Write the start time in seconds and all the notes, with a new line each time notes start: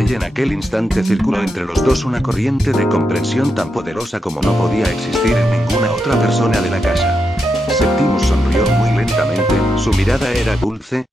0.06 C3, closed hi-hat
0.20 D3, closed hi-hat
0.48 D#3
0.62 F3, closed hi-hat
0.90 F#3, closed hi-hat
1.05 G3, closed hi-hat
1.19 A3
1.34 G3
1.47 F3, closed hi-hat
1.75 D#3 F3 A#3 D4 D#4 G4, closed hi-hat
1.89 D3, closed hi-hat
2.17 C3
2.31 A2, closed hi-hat
2.60 G#2, closed hi-hat
2.73 F#3 A#3 C4 D#4 G#4, closed hi-hat
3.16 closed hi-hat
3.44 closed hi-hat
3.58 closed hi-hat
4.00 closed hi-hat
4.29 closed hi-hat
4.42 A#2 A3 C4 D4 F4, ride
4.72 muted upright bass stroke
4.85 C3, hi-hat pedal, ride
5.13 A4, muted upright bass stroke, snare, ride
5.27 A#2 D5, ride
5.69 A2 C5, hi-hat pedal, ride
5.97 A#4, muted upright bass stroke, ride
6.11 A#2 G#3 B3 D4 F4, ride
6.53 F#2, snare, hi-hat pedal, ride
6.83 D5, muted upright bass stroke, kick, ride
6.95 F2, ride
6.99 F5
7.37 D2, hi-hat pedal, ride
7.43 D#5
7.54 snare
7.68 C5, snare
7.79 D#2 G3 A#3 C4 F4, ride
8.08 muted upright bass stroke
8.22 C2, hi-hat pedal, ride
8.52 C5, ride
8.64 A#1, ride
8.69 F5
9.07 A1 D#5, hi-hat pedal, ride
9.36 C5, ride
9.49 G#1 F#3 A#3 C4 D#4, ride
9.92 F#1, hi-hat pedal, ride
10.08 snare
10.19 muted upright bass stroke, snare, ride
10.34 A#1, snare, ride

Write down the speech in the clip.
y en aquel instante circuló entre los dos una corriente de comprensión tan poderosa como no podía existir en ninguna otra persona de la casa. Septimus sonrió muy lentamente, su mirada era dulce,